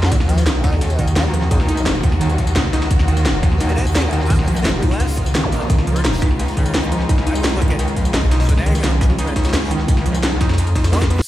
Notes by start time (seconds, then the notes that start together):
Already playing: F2
0.03 snare, ride
0.12 D#2 D#3 A#3 F4 F#4, kick, closed hi-hat, ride, tambourine
0.20 snare
0.29 F3, closed hi-hat, ride
0.38 snare, closed hi-hat, tambourine
0.46 D#4, snare, closed hi-hat, ride, tambourine
0.55 tambourine
0.64 D#2 D#4, kick, snare, closed hi-hat, ride
0.73 snare
0.81 snare, closed hi-hat, ride, tambourine
0.90 closed hi-hat, tambourine
0.99 D#3, kick, closed hi-hat, ride
1.07 closed hi-hat, tambourine
1.16 D#2 D#3, snare, closed hi-hat, open hi-hat
1.25 ride
1.34 F3, closed hi-hat, ride, tambourine
1.42 snare
1.51 D#4, kick, closed hi-hat, ride, tambourine
1.60 snare
1.69 D#4, closed hi-hat, ride, tambourine
1.77 closed hi-hat, tambourine
1.86 snare, closed hi-hat, ride, tambourine
1.95 tambourine
2.03 D#2 D#3, kick, closed hi-hat, ride
2.12 snare
2.21 D#3, closed hi-hat, ride, tambourine
2.30 closed hi-hat, tambourine
2.38 F3, kick, closed hi-hat, ride
2.47 closed hi-hat, tambourine
2.56 C#2 D#4, snare, closed hi-hat, ride
2.64 kick
2.73 D#4, snare, closed hi-hat, ride, tambourine
2.82 snare, ride
2.91 D#2, kick, closed hi-hat, ride, tambourine
2.99 snare
3.08 D#3, closed hi-hat, ride
3.17 snare, closed hi-hat, tambourine
3.25 D#3, snare, closed hi-hat, ride, tambourine
3.34 tambourine
3.43 D#2 F3, kick, snare, closed hi-hat, ride
3.52 snare
3.60 D#4, snare, closed hi-hat, ride, tambourine
3.69 closed hi-hat, tambourine
3.78 D#4, kick, closed hi-hat, ride
3.87 closed hi-hat, tambourine
3.95 D#2, snare, closed hi-hat, open hi-hat
4.04 ride
4.13 D#3, closed hi-hat, ride, tambourine
4.21 snare
4.30 D#3, kick, closed hi-hat, ride, tambourine
4.39 snare
4.48 F3, closed hi-hat, ride, tambourine
4.56 closed hi-hat, tambourine
4.65 D#4, snare, closed hi-hat, ride, tambourine
4.74 tambourine
4.82 D#4, kick, closed hi-hat, ride
4.91 snare
5.00 C#2, closed hi-hat, ride, tambourine
5.09 closed hi-hat, tambourine
5.17 D#3, kick, closed hi-hat, ride
5.26 closed hi-hat, tambourine
5.35 D#3, snare, closed hi-hat, ride
5.44 kick, zap
5.52 A#1 A#3, snare, closed hi-hat, ride, tambourine
5.61 snare
5.70 C#2 C#3 D#3 G#3 D#4, kick, closed hi-hat, ride, tambourine
5.78 snare
5.87 F3, closed hi-hat, ride
5.96 snare, closed hi-hat, tambourine
6.05 D#4, snare, closed hi-hat, ride, tambourine
6.13 tambourine
6.22 C#2 D#4, kick, snare, closed hi-hat, ride
6.31 snare
6.39 snare, closed hi-hat, ride, tambourine
6.48 closed hi-hat, tambourine
6.57 D#3, kick, closed hi-hat, ride
6.66 closed hi-hat, tambourine
6.74 C#2 D#3, snare, closed hi-hat, open hi-hat
6.83 ride
6.92 F3, closed hi-hat, ride, tambourine
7.00 snare
7.09 D#4, kick, closed hi-hat, ride, tambourine
7.18 snare
7.27 D#4, closed hi-hat, ride, tambourine
7.35 C2, closed hi-hat, tambourine
7.44 snare, closed hi-hat, ride, tambourine
7.53 tambourine
7.62 C#2 D#3, kick, closed hi-hat, ride
7.70 snare
7.79 D#3, closed hi-hat, ride, tambourine
7.88 closed hi-hat, tambourine
7.96 F3, kick, closed hi-hat, ride
8.05 closed hi-hat, tambourine
8.14 B1 D#4, snare, closed hi-hat, ride
8.23 kick
8.31 D#4, snare, closed hi-hat, ride, tambourine
8.40 snare, ride
8.49 C#2 C#4, kick, closed hi-hat, ride, tambourine
8.57 snare
8.66 D#3, closed hi-hat, ride
8.75 snare, closed hi-hat, tambourine
8.84 D#3, snare, closed hi-hat, ride, tambourine
8.92 tambourine
9.01 C#2 F3, kick, closed hi-hat, ride
9.10 snare
9.19 D#4, snare, closed hi-hat, ride, tambourine
9.27 closed hi-hat, tambourine
9.36 D#4, kick, snare, closed hi-hat, ride
9.45 snare, closed hi-hat, ride, tambourine
9.49 snare, ride
9.53 C#2, snare, closed hi-hat, open hi-hat
9.62 ride
9.71 D#3, closed hi-hat, ride, tambourine
9.80 snare
9.88 D#3, kick, closed hi-hat, ride, tambourine
9.97 snare
10.06 F3, closed hi-hat, ride, tambourine
10.14 C2, closed hi-hat, tambourine
10.23 D#4, snare, closed hi-hat, ride, tambourine
10.32 tambourine
10.41 F2 D#4, kick, snare, closed hi-hat, ride
10.49 snare, ride
10.54 snare, ride
10.58 closed hi-hat, ride, tambourine
10.67 closed hi-hat, tambourine
10.76 D#4, kick, snare, closed hi-hat, ride
10.84 snare, closed hi-hat, ride, tambourine
10.93 A#3, snare, closed hi-hat, ride
11.02 kick, snare, ride
11.10 B3, closed hi-hat, ride, tambourine